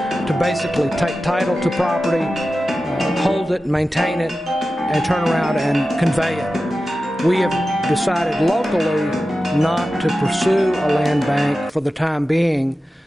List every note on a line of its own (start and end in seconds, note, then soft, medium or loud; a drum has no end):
0.00 0.21 A3 medium
0.00 0.22 A4 medium
0.00 0.22 C5 medium
0.11 0.86 G1 medium
0.11 0.45 G5 medium
0.11 high bongo soft
0.11 low bongo medium
0.11 high conga medium
0.11 high timbale medium
0.11 low timbale medium
0.11 claves medium
0.11 maracas medium
0.27 0.41 F3 medium
0.27 0.41 F4 medium
0.27 0.41 F5 medium
0.27 high conga medium
0.27 maracas soft
0.43 0.57 F3 medium
0.43 0.57 F4 medium
0.43 0.58 E5 loud
0.43 0.57 F5 medium
0.43 high bongo medium
0.43 high conga soft
0.43 high timbale medium
0.43 maracas medium
0.59 0.86 B3 medium
0.59 0.87 B4 medium
0.59 0.87 D5 medium
0.59 0.93 E5 medium
0.59 high bongo soft
0.59 high conga soft
0.59 high timbale medium
0.59 claves medium
0.59 maracas soft
0.76 high bongo medium
0.76 high conga medium
0.76 low timbale medium
0.76 maracas medium
0.92 1.36 G2 medium
0.92 1.19 F3 medium
0.92 1.19 F4 medium
0.92 1.58 D5 medium
0.92 1.19 F5 medium
0.92 high bongo soft
0.92 high conga medium
0.92 high timbale medium
0.92 maracas soft
1.08 high bongo medium
1.08 high conga soft
1.08 high timbale medium
1.08 claves medium
1.08 maracas medium
1.24 1.51 B3 medium
1.24 1.51 B4 medium
1.24 1.51 D5 medium
1.24 high bongo soft
1.24 high conga soft
1.24 maracas soft
1.40 2.15 C2 medium
1.40 high bongo soft
1.40 low bongo medium
1.40 high conga medium
1.40 high timbale medium
1.40 low timbale medium
1.40 maracas medium
1.56 1.83 G3 medium
1.56 1.83 G4 medium
1.56 1.73 C5 medium
1.56 1.83 G5 medium
1.56 high conga medium
1.56 maracas soft
1.72 2.05 D5 loud
1.72 high bongo medium
1.72 high timbale medium
1.72 claves medium
1.72 maracas medium
1.88 2.02 C4 medium
1.88 2.02 C5 medium
1.88 2.02 E5 medium
1.88 high bongo soft
1.88 high conga soft
1.88 maracas soft
2.04 2.18 C4 medium
2.04 2.18 C5 medium
2.04 2.36 E5 medium
2.04 2.18 E5 medium
2.04 high bongo medium
2.04 high conga loud
2.04 high timbale medium
2.04 low timbale medium
2.04 maracas medium
2.20 2.65 G2 medium
2.20 2.34 G3 medium
2.20 2.34 G4 medium
2.20 2.34 G5 medium
2.20 high bongo soft
2.20 high conga soft
2.20 maracas soft
2.36 2.50 C4 medium
2.36 2.50 C5 medium
2.36 2.67 E5 medium
2.36 2.50 E5 medium
2.36 high bongo medium
2.36 high conga soft
2.36 high timbale medium
2.36 claves medium
2.36 maracas medium
2.52 2.79 C4 medium
2.52 2.79 C5 medium
2.52 2.80 E5 medium
2.52 high bongo soft
2.52 high conga soft
2.52 maracas soft
2.68 2.98 D#2 medium
2.68 3.02 D5 medium
2.68 high bongo soft
2.68 low bongo medium
2.68 high conga medium
2.68 high timbale loud
2.68 low timbale medium
2.68 claves medium
2.68 maracas medium
2.85 2.98 G3 medium
2.85 2.99 G4 medium
2.85 2.98 G5 medium
2.85 high conga medium
2.85 maracas soft
3.00 3.13 D#2 medium
3.00 3.11 D#4 medium
3.00 3.11 G4 loud
3.00 3.11 A#4 medium
3.00 3.11 C#5 loud
3.00 3.11 D#5 loud
3.00 3.11 G5 medium
3.00 high bongo medium
3.00 low conga medium
3.00 high timbale medium
3.00 claves medium
3.00 maracas loud
3.16 3.29 D#2 medium
3.16 3.28 D#4 loud
3.16 3.27 G4 loud
3.16 3.28 A#4 medium
3.16 3.27 C#5 medium
3.16 3.27 D#5 medium
3.16 3.27 G5 loud
3.16 high bongo loud
3.16 low conga medium
3.16 high timbale medium
3.16 claves loud
3.16 maracas medium
3.96 4.09 D#2 medium
3.96 4.08 D#4 medium
3.96 4.08 G4 medium
3.96 4.08 A#4 medium
3.96 4.07 C#5 medium
3.96 4.07 D#5 medium
3.96 4.07 G5 medium
3.96 high bongo medium
3.96 low conga medium
3.96 high timbale medium
3.96 claves medium
3.96 maracas medium
4.29 4.46 D#5 medium
4.29 high bongo medium
4.29 high conga soft
4.29 high timbale medium
4.29 claves medium
4.29 maracas medium
4.46 4.59 C4 medium
4.46 4.59 C5 medium
4.46 4.59 D#5 medium
4.46 4.96 G5 loud
4.46 high bongo soft
4.46 high conga soft
4.46 maracas soft
4.61 4.75 C4 medium
4.61 4.75 C5 medium
4.61 4.75 D#5 medium
4.61 high bongo medium
4.61 high conga medium
4.61 high timbale medium
4.61 low timbale medium
4.61 maracas medium
4.77 5.22 D#2 medium
4.77 5.04 G3 medium
4.77 5.04 G4 medium
4.77 5.05 G5 medium
4.77 high bongo soft
4.77 high conga soft
4.77 maracas soft
4.94 5.11 G#5 loud
4.94 high bongo medium
4.94 high conga soft
4.94 low conga medium
4.94 high timbale medium
4.94 claves medium
4.94 maracas medium
5.10 5.37 G3 medium
5.10 5.37 G4 medium
5.10 5.40 F5 medium
5.10 5.37 G5 medium
5.10 high bongo soft
5.10 high conga soft
5.10 maracas soft
5.26 6.01 D2 medium
5.26 high bongo soft
5.26 low bongo medium
5.26 high conga medium
5.26 high timbale medium
5.26 low timbale medium
5.26 claves medium
5.26 maracas medium
5.43 5.56 G#3 medium
5.43 5.56 G#4 medium
5.43 5.59 D#5 medium
5.43 5.56 G#5 medium
5.43 maracas soft
5.58 5.72 G#3 medium
5.58 5.72 G#4 medium
5.58 5.89 E5 loud
5.58 5.72 G#5 medium
5.58 high bongo medium
5.58 high conga soft
5.58 high timbale medium
5.58 maracas medium
5.74 6.01 C4 medium
5.74 6.01 C5 medium
5.74 6.01 D5 medium
5.74 high bongo soft
5.74 high conga soft
5.74 high timbale medium
5.74 claves medium
5.74 maracas soft
5.90 6.52 F5 medium
5.90 high bongo medium
5.90 high conga medium
5.90 low timbale medium
5.90 maracas medium
6.06 6.51 G1 medium
6.06 6.33 B3 medium
6.06 6.33 B4 medium
6.06 6.33 D5 medium
6.06 high bongo soft
6.06 high conga medium
6.06 high timbale medium
6.06 maracas soft
6.22 high bongo medium
6.22 high conga soft
6.22 high timbale medium
6.22 claves medium
6.22 maracas medium
6.38 6.65 B3 medium
6.38 6.65 B4 medium
6.38 6.65 D5 medium
6.38 high bongo soft
6.38 high conga soft
6.38 maracas soft
6.54 7.30 C2 medium
6.54 high bongo soft
6.54 low bongo medium
6.54 high conga medium
6.54 high timbale medium
6.54 low timbale medium
6.54 maracas medium
6.70 6.97 G3 medium
6.70 6.98 G4 medium
6.70 6.98 G5 medium
6.70 high conga medium
6.70 maracas soft
6.87 7.02 A#5 loud
6.87 high bongo medium
6.87 high conga soft
6.87 high timbale medium
6.87 claves medium
6.87 maracas medium
7.02 7.16 A#3 medium
7.02 7.16 A#4 medium
7.02 7.16 C5 medium
7.02 7.48 A#5 loud
7.02 high bongo soft
7.02 high conga soft
7.02 maracas soft
7.19 7.33 A#3 medium
7.19 7.33 A#4 medium
7.19 7.33 C5 medium
7.19 high bongo medium
7.19 high conga loud
7.19 high timbale medium
7.19 low timbale medium
7.19 maracas medium
7.35 7.80 G2 medium
7.35 7.62 G3 medium
7.35 7.62 G4 medium
7.35 7.62 G5 medium
7.35 high bongo soft
7.35 high conga soft
7.35 maracas soft
7.51 7.66 G5 medium
7.51 high bongo medium
7.51 high conga soft
7.51 low conga medium
7.51 high timbale medium
7.51 claves medium
7.51 maracas medium
7.67 7.94 G3 loud
7.67 7.94 G4 medium
7.67 7.97 G5 medium
7.67 7.94 G5 medium
7.67 high bongo soft
7.67 high conga soft
7.67 maracas soft
7.83 8.58 C#2 medium
7.83 high bongo soft
7.83 low bongo medium
7.83 high conga medium
7.83 high timbale loud
7.83 low timbale medium
7.83 claves medium
7.83 maracas medium
8.00 8.13 F3 medium
8.00 8.13 F4 medium
8.00 8.13 F5 medium
8.00 maracas soft
8.16 8.29 F3 medium
8.16 8.29 F4 medium
8.16 8.31 F5 loud
8.16 8.29 F5 medium
8.16 high bongo medium
8.16 high conga soft
8.16 high timbale medium
8.16 maracas medium
8.32 8.59 G#3 medium
8.32 8.59 G#4 medium
8.32 8.59 B4 medium
8.32 8.47 D#5 medium
8.32 high bongo soft
8.32 high conga soft
8.32 high timbale loud
8.32 claves medium
8.32 maracas soft
8.48 8.65 F5 medium
8.48 high bongo medium
8.48 high conga medium
8.48 low timbale medium
8.48 maracas medium
8.64 9.09 G#1 loud
8.64 8.90 G#3 medium
8.64 8.91 G#4 medium
8.64 8.91 B4 medium
8.64 9.25 D#5 medium
8.64 high bongo soft
8.64 high conga loud
8.64 high timbale medium
8.64 maracas soft
8.80 high bongo medium
8.80 high conga soft
8.80 high timbale medium
8.80 claves medium
8.80 maracas medium
8.96 9.22 G#3 medium
8.96 9.23 G#4 medium
8.96 9.23 B4 medium
8.96 high bongo soft
8.96 high conga soft
8.96 maracas soft
9.12 9.87 F#1 medium
9.12 high bongo soft
9.12 low bongo medium
9.12 high conga medium
9.12 high timbale medium
9.12 low timbale medium
9.12 maracas medium
9.29 9.55 F#3 medium
9.29 9.55 F#4 medium
9.29 9.56 F#5 medium
9.29 high conga medium
9.29 maracas soft
9.45 9.60 D#5 medium
9.45 high bongo medium
9.45 high conga soft
9.45 high timbale medium
9.45 claves medium
9.45 maracas medium
9.60 9.74 A#3 medium
9.60 9.74 A#4 medium
9.60 9.74 C#5 medium
9.60 10.11 F#5 loud
9.60 high bongo soft
9.60 high conga soft
9.60 maracas soft
9.77 9.90 A#3 medium
9.77 9.90 A#4 medium
9.77 9.90 C#5 medium
9.77 high bongo medium
9.77 high conga medium
9.77 high timbale medium
9.77 low timbale medium
9.77 maracas medium
9.92 10.38 C#2 medium
9.92 10.20 F#3 medium
9.92 10.20 F#4 medium
9.92 10.20 F#5 medium
9.92 high bongo soft
9.92 high conga soft
9.92 maracas soft
10.09 10.26 G#5 medium
10.09 high bongo medium
10.09 high conga soft
10.09 low conga medium
10.09 high timbale medium
10.09 claves medium
10.09 maracas medium
10.25 10.52 F#3 medium
10.25 10.52 F#4 loud
10.25 10.55 F5 medium
10.25 10.52 F5 medium
10.25 high bongo soft
10.25 high conga soft
10.25 low conga medium
10.25 maracas soft
10.41 11.16 D#2 medium
10.41 high bongo soft
10.41 low bongo medium
10.41 high conga medium
10.41 high timbale loud
10.41 low timbale medium
10.41 claves medium
10.41 maracas medium
10.57 10.71 F#3 medium
10.57 10.71 F#4 medium
10.57 10.73 D#5 medium
10.57 10.71 F#5 medium
10.57 high conga medium
10.57 maracas soft
10.73 10.87 F#3 medium
10.73 10.87 F#4 medium
10.73 11.04 F5 loud
10.73 10.87 F#5 medium
10.73 high bongo medium
10.73 high conga soft
10.73 high timbale medium
10.73 maracas medium
10.89 11.16 A#3 medium
10.89 11.16 A#4 medium
10.89 11.17 C#5 medium
10.89 high bongo soft
10.89 high conga soft
10.89 high timbale medium
10.89 claves medium
10.89 maracas soft
11.06 11.66 F#5 medium
11.06 high bongo medium
11.06 high conga loud
11.06 low timbale medium
11.06 maracas medium
11.21 11.67 G#1 medium
11.21 11.48 C4 medium
11.21 11.49 C5 medium
11.21 11.49 D#5 medium
11.21 high conga medium
11.21 high timbale medium
11.21 maracas soft
11.37 high bongo medium
11.37 high conga soft
11.37 high timbale medium
11.37 claves medium
11.37 maracas medium
11.54 11.70 C4 medium
11.54 11.70 C5 medium
11.54 11.70 D#5 medium
11.54 high bongo soft
11.54 high conga soft
11.54 maracas soft